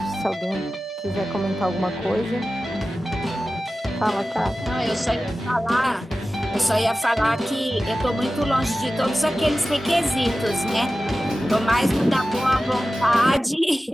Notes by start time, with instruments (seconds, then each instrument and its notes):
Already playing: lead electric guitar A5
0.00 picked electric bass G1, distorted electric guitar G2
0.14 lead electric guitar G5
0.22 muted distorted electric guitar stroke, muted picked electric bass stroke
0.32 lead electric guitar E5
0.52 picked electric bass D2, distorted electric guitar D3 D4, lead electric guitar D5
0.74 lead electric guitar D5
1.05 picked electric bass G1, distorted electric guitar G2
1.14 picked electric bass E1, distorted electric guitar E2 E3
1.36 picked electric bass G1, distorted electric guitar G2 G3
1.78 picked electric bass E1, distorted electric guitar E2 E3
1.99 picked electric bass A1, distorted electric guitar A2 A3
2.09 picked electric bass G1, distorted electric guitar G2 G3
2.20 picked electric bass A1, distorted electric guitar A2 A3
2.41 picked electric bass C2, distorted electric guitar C3, lead electric guitar G5
2.45 distorted electric guitar C4
2.62 picked electric bass E1, distorted electric guitar E2 E3, lead electric guitar E5
2.71 picked electric bass G1, distorted electric guitar G2 G3
2.81 picked electric bass E1, distorted electric guitar E2, kick, open hi-hat
2.85 distorted electric guitar E3
2.94 picked electric bass E1, distorted electric guitar E2
3.03 picked electric bass E1, distorted electric guitar E2, lead electric guitar G5
3.12 picked electric bass E2, distorted electric guitar E3 E4, kick
3.22 picked electric bass E1, distorted electric guitar E2 E3, snare, open hi-hat
3.27 lead electric guitar A5
3.34 picked electric bass E1, distorted electric guitar E2
3.47 lead electric guitar G5
3.56 muted distorted electric guitar stroke, muted picked electric bass stroke
3.65 lead electric guitar E5, open hi-hat
3.85 picked electric bass B1, distorted electric guitar B2 B3, lead electric guitar D5, kick
4.05 lead electric guitar E5, snare, open hi-hat
4.36 picked electric bass E1, distorted electric guitar E2
4.46 muted picked electric bass stroke, muted distorted electric guitar stroke, kick, open hi-hat
4.57 muted picked electric bass stroke, muted distorted electric guitar stroke
4.66 picked electric bass E1, distorted electric guitar E2 E3, kick
4.77 picked electric bass D2, distorted electric guitar D3 D4
4.85 picked electric bass E1, distorted electric guitar E2, snare, open hi-hat
4.98 muted picked electric bass stroke, muted distorted electric guitar stroke
5.07 picked electric bass E1, distorted electric guitar E2 E3, kick
5.28 picked electric bass E1, distorted electric guitar E2, kick, open hi-hat
5.38 picked electric bass G1, distorted electric guitar G2 G3
5.48 picked electric bass E1, distorted electric guitar E2
5.68 picked electric bass E1, distorted electric guitar E2, snare, open hi-hat
6.01 muted distorted electric guitar stroke, muted picked electric bass stroke
6.10 picked electric bass G1, distorted electric guitar G2 G3, kick, open hi-hat
6.23 picked electric bass G1, distorted electric guitar G2
6.34 picked electric bass G1, distorted electric guitar G2, lead electric guitar G5
6.43 picked electric bass G2, distorted electric guitar G3 G4, kick
6.53 picked electric bass G1, distorted electric guitar G2 G3, snare, open hi-hat
6.59 lead electric guitar A5
6.64 picked electric bass G1, distorted electric guitar G2
6.80 lead electric guitar G5
6.85 muted distorted electric guitar stroke, muted picked electric bass stroke
6.96 open hi-hat
7.02 lead electric guitar E5
7.17 picked electric bass D2, distorted electric guitar D3 D4, kick
7.25 lead electric guitar D5
7.38 lead electric guitar D5, snare, open hi-hat
7.70 picked electric bass G1, distorted electric guitar G2
7.80 picked electric bass E1, distorted electric guitar E2 E3, kick, open hi-hat
7.84 lead electric guitar A5
8.00 picked electric bass G1, distorted electric guitar G2 G3, kick
8.07 lead electric guitar E5
8.21 lead electric guitar D5, snare, open hi-hat
8.42 picked electric bass E1, distorted electric guitar E2 E3, lead electric guitar E5, kick
8.62 picked electric bass A1, distorted electric guitar A2 A3, lead electric guitar A5, kick, open hi-hat
8.73 picked electric bass G1, distorted electric guitar G2 G3
8.84 picked electric bass A1, distorted electric guitar A2 A3, lead electric guitar E5
9.03 picked electric bass C2, distorted electric guitar C3 C4, lead electric guitar D5, snare, open hi-hat
9.25 picked electric bass E1, distorted electric guitar E2 E3, lead electric guitar D5, snare
9.35 picked electric bass G1, distorted electric guitar G2 G3, snare
9.44 picked electric bass G1, distorted electric guitar G2 D3 G3, kick, snare, crash, tambourine
9.66 picked electric bass G1, ride, tambourine
9.85 picked electric bass G1, distorted electric guitar G2 D3 G3, lead electric guitar E5, snare, ride, tambourine
10.05 picked electric bass G1, distorted electric guitar G2 D3 G3, kick, ride
10.10 lead electric guitar G5
10.25 picked electric bass G1, distorted electric guitar G2 D3, kick, snare, ride, tambourine
10.29 distorted electric guitar G3, lead electric guitar E5
10.46 picked electric bass G1, ride, tambourine
10.51 lead electric guitar G5
10.67 picked electric bass G1, distorted electric guitar G2 D3, snare, ride, tambourine
10.72 distorted electric guitar G3
10.89 picked electric bass E2, distorted electric guitar G2 D3 G3, ride, tambourine
11.09 picked electric bass G2, distorted electric guitar G2 D3 G3, kick, snare, ride, tambourine
11.30 picked electric bass G1, ride, tambourine
11.49 picked electric bass G1, distorted electric guitar G2 D3 G3, snare, ride, tambourine
11.69 picked electric bass D2, distorted electric guitar G2 D3, kick, ride, tambourine
11.74 distorted electric guitar G3
11.90 picked electric bass D2, distorted electric guitar G2 D3 G3, kick, snare, ride, tambourine
12.11 picked electric bass D2, ride, tambourine
12.16 lead electric guitar A5
12.31 picked electric bass G1, distorted electric guitar G2 D3 G3, snare, ride, tambourine
12.37 lead electric guitar G5
12.52 picked electric bass G1, distorted electric guitar C3 G3 C4, lead electric guitar E5, kick, ride, tambourine
12.72 picked electric bass G1, distorted electric guitar C3 G3 C4, snare, ride
12.77 tambourine
12.93 picked electric bass G1, ride, tambourine
13.13 picked electric bass G1, distorted electric guitar C3 G3 C4, lead electric guitar D5, snare, ride, tambourine
13.34 picked electric bass G1, ride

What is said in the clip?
Se alguém quiser comentar alguma coisa. Fala, cá. Não, eu só ia falar, eu só ia falar que eu estou muito longe de todos aqueles requisitos, né? Estou mais no da boa vontade